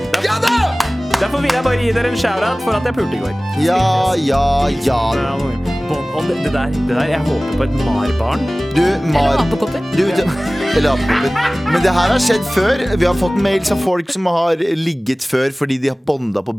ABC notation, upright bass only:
X:1
M:4/4
L:1/8
Q:"Swing" 1/4=225
K:Gmix
V:1 name="Upright bass" clef=bass
G,,4 E,,2 D,,2 | C,,4 G,,,4 | F,,4 E,,2 F,,2 | G,,4 A,,2 G,,2 |
F,,,4 C,,4 | F,,,4 C,,4 | G,,,4 D,,4 | G,,,4 D,,4 |
C,,4 G,,,4 | C,,4 G,,,4 | G,,,4 D,,4 | G,,,4 D,,4 |
G,,,4 D,,4 |]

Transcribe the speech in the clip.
Ja da! Derfor vil jeg bare gi dere en shout-out for at jeg pulte i går. Ja, ja, ja. eh, anonym. Bon, og det, det, der, det der, jeg håper på et Mar-barn. Du, Mar... Eller apekopper. Eller apekopper. Men det her har skjedd før. Vi har fått mails av folk som har ligget før fordi de har bonda på